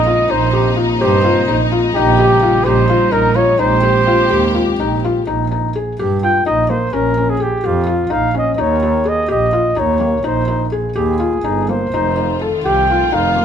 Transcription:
Already playing: double bass A#1, string section C#3 G#3 C4 D#4, flugelhorn D#5
0.06 felt piano F4
0.29 double bass A#1, string section C3 A#3, felt piano D#4, flugelhorn C5
0.53 felt piano G4
0.76 felt piano F4
1.00 double bass G2, felt piano G4, flugelhorn C5
1.24 felt piano F4
1.48 double bass A#1, felt piano D#4
1.72 felt piano F4
1.95 double bass A#1, string section C#3 G3, felt piano D#4, flugelhorn G4
2.19 felt piano G4
2.42 felt piano F4
2.65 double bass A#1, felt piano G4, flugelhorn C5
2.90 felt piano F4
3.12 double bass A#1, felt piano D#4, flugelhorn A#4
3.35 felt piano F4, flugelhorn C#5
3.59 double bass A#1, string section C3 G#3 G4, felt piano D#4, flugelhorn C5
3.83 felt piano G4
4.07 felt piano F4
4.30 double bass D#2, felt piano G4
4.55 felt piano F4
4.79 double bass A#1, felt piano D#4
5.04 felt piano F4
5.27 double bass A#1, felt piano D#4
5.51 felt piano D#4
5.75 felt piano G#4
5.99 double bass G2, felt piano G4
6.23 felt piano F4, flugelhorn G5
6.46 double bass A#1, felt piano D#4, flugelhorn D#5
6.70 felt piano A#3, flugelhorn C5
6.93 double bass A#1, felt piano C#4, flugelhorn A#4
7.17 felt piano C#4
7.30 flugelhorn G#4
7.40 flugelhorn G4, felt piano G#4
7.64 double bass F2, flugelhorn F4, felt piano G4
7.87 felt piano F4
8.10 double bass A#1, felt piano D#4, flugelhorn F5
8.34 felt piano C#4, flugelhorn D#5
8.54 felt piano D#4, flugelhorn D#5
8.59 double bass D#2, flugelhorn C#5
8.83 felt piano D#4
9.05 felt piano G#4, flugelhorn D#5
9.28 double bass A#1, felt piano G4, flugelhorn D#5
9.53 felt piano F4
9.76 double bass D#2, felt piano D#4, flugelhorn C#5
10.00 felt piano A#3
10.24 double bass A#1, felt piano D#4, flugelhorn C5
10.48 felt piano D#4
10.72 felt piano G#4
10.96 double bass D#2, felt piano G4, flugelhorn G#4
11.20 felt piano F4
11.44 double bass G1, felt piano D#4
11.69 felt piano A#3, flugelhorn C5
11.92 double bass F1, string section D#3 A3 F4, felt piano D#4
12.17 felt piano D#4
12.42 felt piano A4
12.64 double bass C2, felt piano G4, flugelhorn G5
12.90 felt piano F4
13.11 double bass F1, felt piano D#4, flugelhorn F5
13.36 felt piano A#3

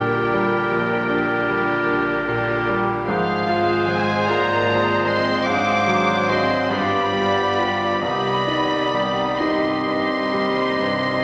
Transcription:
Already playing: double bass section A#1, grand piano A#1 A#2 G3 D4, cello section A#2, viola section D3 D4, french horn section G3, bassoon G3, violin section G4 A#4 G5, flute A#4, clarinet A#4, oboe D5
0.34 grand piano G3
0.71 grand piano A#1, double bass section A#1, cello section A#2
1.09 viola section D3 D4, grand piano D4, violin section G4 A#4
1.50 grand piano G3
1.88 double bass section A#1, cello section A#2, grand piano D4
2.28 grand piano A#2, viola section D3 D4, violin section G4 A#4
2.69 grand piano G3
3.06 double bass section G#1, cello section G#2, grand piano G#2, french horn section F3, bassoon G#3, flute G#4, clarinet G#4, oboe C5, violin section F5
3.46 viola section F3 C4, grand piano F4, violin section G#4 C5
3.86 grand piano G#3, french horn section G#3, flute C5, violin section G#5
4.26 double bass section G#1, cello section G#2, french horn section A#3, grand piano F4, flute D5, violin section A#5
4.66 viola section F3 C4, grand piano F3, violin section G#4 C5
5.05 grand piano G#3, french horn section C4, flute D#5, violin section C6
5.45 double bass section G#1, grand piano G#2, cello section G#2, viola section F#3 C4, bassoon F#3, french horn section D4, violin section G#4 C5 D6, clarinet G#4, oboe C5, flute F5
5.87 grand piano F#3, viola section F#3 C4, violin section G#4 C5
6.28 french horn section C4, grand piano F#4 C5, flute D#5, violin section C6
6.70 double bass section G1, grand piano G2, cello section G2, bassoon F3, viola section G3 D4, french horn section B3, violin section F4 G4 B5, clarinet G4, flute D5, oboe D5
7.13 grand piano G3, viola section G3 D4, violin section F4 G4
7.58 grand piano F4 G4
8.01 grand piano C2, double bass section C2, cello section C3, bassoon D#3, viola section G3 C4, french horn section B3, violin section D#4 G4 B5, clarinet G4, flute D5, oboe D#5
8.47 viola section G3 C4, violin section D#4 G4, grand piano D#4
8.94 grand piano G3
9.39 double bass section C2, cello section G2, bassoon D#3, french horn section C4, grand piano D#4, clarinet G4, oboe D#5, flute D#5, violin section C6
9.86 grand piano G2, viola section G3 C4, violin section D#4 G4
10.33 cello section A#2, grand piano G3
10.78 double bass section C2, grand piano G2, cello section C3

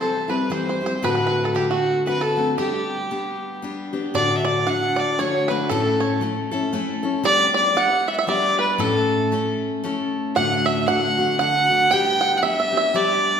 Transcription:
0.00 steel-string acoustic guitar E3 G3 C4 E4, fiddle A4, five-string banjo A4
0.28 steel-string acoustic guitar G3 C4 E4, five-string banjo B4, fiddle B4
0.50 steel-string acoustic guitar E3 G3 C4 E4, five-string banjo C5, fiddle C5
0.69 five-string banjo C5
0.81 steel-string acoustic guitar G3 C4 E4
0.86 five-string banjo C5
1.02 steel-string acoustic guitar D2 A2 D3 A3 C4 F#4, fiddle B4, five-string banjo B4
1.15 five-string banjo B4
1.27 five-string banjo B4
1.44 fiddle A4, five-string banjo A4
1.51 steel-string acoustic guitar D3 C4, fiddle A4
1.55 steel-string acoustic guitar A3 F#4, fiddle G4, five-string banjo G4
1.71 five-string banjo F#4, fiddle F#4
2.06 steel-string acoustic guitar D3 A3 C4 F#4, five-string banjo B4, fiddle B4
2.21 five-string banjo A4, fiddle A4
2.36 steel-string acoustic guitar D3 A3 C4 F#4
2.58 steel-string acoustic guitar G3 B3 D4 G4, five-string banjo G4, fiddle G4
3.11 steel-string acoustic guitar G3 B3 D4 G4
3.62 steel-string acoustic guitar G3 B3 D4 G4
3.93 steel-string acoustic guitar B3 D4 G4
4.14 steel-string acoustic guitar D2 A2 D3 A3 D4 F#4, five-string banjo D5, fiddle D5
4.38 fiddle E5
4.45 five-string banjo D5, fiddle D5
4.66 steel-string acoustic guitar D3 A3 D4 F#4, five-string banjo F#5, fiddle F#5
4.96 five-string banjo D5, fiddle D5
5.19 steel-string acoustic guitar D3 A3 D4 F#4, five-string banjo C#5, fiddle C#5
5.48 steel-string acoustic guitar D3 A3 D4 F#4, five-string banjo B4, fiddle B4
5.69 steel-string acoustic guitar A2 A3 C#4 E4 A4, five-string banjo A4, fiddle A4
6.00 five-string banjo C#5
6.21 steel-string acoustic guitar A3 C#4 E4 A4
6.51 steel-string acoustic guitar C#4 E4 A4
6.73 steel-string acoustic guitar A3 C#4 E4 A4
7.03 steel-string acoustic guitar C#4 E4 A4
7.23 steel-string acoustic guitar G3 B3 D4 G4, fiddle D5, five-string banjo D5
7.54 five-string banjo D5, fiddle D5
7.75 steel-string acoustic guitar G3 B3 D4 G4, five-string banjo F#5, fiddle F#5
8.08 five-string banjo E5, fiddle E5
8.13 fiddle E5
8.19 five-string banjo E5, fiddle E5
8.27 steel-string acoustic guitar G3 B3 D4 G4, five-string banjo D5, fiddle D5
8.59 five-string banjo B4, fiddle B4
8.78 steel-string acoustic guitar A2 A3 C#4 E4 A4, five-string banjo A4, fiddle A4
9.32 steel-string acoustic guitar A3 C#4 E4 A4
9.84 steel-string acoustic guitar A3 C#4 E4 A4
10.35 steel-string acoustic guitar D2 A2 D3 A3 D4 F#4, fiddle F#5, five-string banjo F#5
10.66 fiddle E5, five-string banjo E5
10.87 steel-string acoustic guitar D3 A3 D4 F#4, fiddle F#5, five-string banjo F#5
11.18 steel-string acoustic guitar D3 A3 D4 F#4
11.39 steel-string acoustic guitar D3 A3 D4 F#4, five-string banjo F#5, fiddle F#5
11.69 steel-string acoustic guitar D3 A3 D4 F#4
11.91 steel-string acoustic guitar G3 B3 D4 G4, five-string banjo G5, fiddle G5
12.21 five-string banjo F#5
12.37 fiddle F#5
12.42 steel-string acoustic guitar G3 B3 D4 G4, fiddle E5, five-string banjo E5
12.60 five-string banjo E5
12.72 steel-string acoustic guitar B3 D4 G4
12.77 five-string banjo E5
12.94 steel-string acoustic guitar G3 B3 D4 G4, fiddle D5, five-string banjo D5

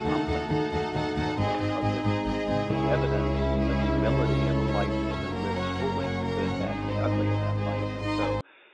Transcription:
Already playing: harp D#3 F#3 A3 F#4, french horn section A3 F#4
0.02 double bass section D#2, viola section D#4, harp A4
0.06 cello section D#3, violin section A4 F#5
0.26 double bass section D#2, cello section D#3, viola section D#4, violin section A4 F#5
0.49 double bass section D#2, cello section D#3, viola section D#4, violin section A4 F#5
0.71 double bass section D#2, cello section D#3, viola section D#4, violin section A4 F#5
0.94 double bass section D#2, cello section D#3, viola section D#4, violin section A4 F#5
1.15 double bass section D#2, cello section D#3, viola section D#4, violin section A4 F#5
1.20 harp G#2
1.24 harp C4
1.29 harp D#4
1.33 cello section G#2, viola section C4, harp G#4
1.38 double bass section G#1, french horn section G#3 D#4, violin section G#4 D#5
1.59 double bass section G#1, cello section G#2, viola section C4, violin section G#4 D#5
1.81 double bass section G#1, cello section G#2, viola section C4, violin section G#4 D#5
2.03 double bass section G#1, cello section G#2, viola section C4, violin section G#4 D#5
2.25 double bass section G#1, cello section G#2, viola section C4, violin section G#4 D#5
2.47 double bass section G#1, cello section G#2, viola section C4, violin section G#4 D#5
2.51 harp C#3
2.56 harp C#4
2.60 harp E4
2.65 harp G#4
2.69 cello section C#2, double bass section C#2, timpani C#3, viola section E4, french horn section E4, violin section G#4 C#5
2.91 viola section C#4, violin section E4 E5
3.14 viola section E4, violin section G#4 C#5
3.35 viola section C#4, violin section E4 E5
3.57 viola section E4, violin section G#4 C#5
3.79 harp C#3, viola section C#4, violin section E4 E5
3.87 harp C#4
3.92 harp E4
3.96 harp A4
4.01 french horn section A3, viola section E4, violin section A4 C#5
4.23 viola section C#4, violin section C#5 E5
4.45 viola section E4, violin section A4 C#5
4.66 viola section C#4, violin section C#5 E5
4.88 viola section E4, violin section A4 C#5
5.10 viola section C#4, violin section C#5 E5
5.15 harp F#2
5.19 harp C#4
5.24 harp F#4
5.28 viola section A#3, harp A#4
5.32 double bass section F#1, cello section F#2, french horn section A#3 C#4, violin section A#4 A#5
5.55 viola section C#4, violin section C#5 F#5
5.77 viola section A#3, violin section A#4 A#5
5.99 viola section C#4, violin section C#5 F#5
6.22 viola section A#3, violin section A#4 A#5
6.44 harp G#2, viola section C#4, violin section C#5 F#5
6.52 harp C4
6.56 harp D#4
6.61 harp G#4
6.66 double bass section G#1, cello section G#2, french horn section C4 D#4, viola section D#4, violin section G#4 C5
6.89 viola section C4, violin section C5 D#5
7.11 viola section D#4, violin section G#4 C5
7.33 viola section C4, violin section C5 D#5
7.55 viola section D#4, violin section G#4 C5
7.78 viola section C4, violin section C5 D#5
8.00 double bass section G#1, harp G#2, cello section G#2, viola section D#4, clarinet D#4, violin section D#5 C6
8.21 viola section C4, harp C4, violin section C5 G#5

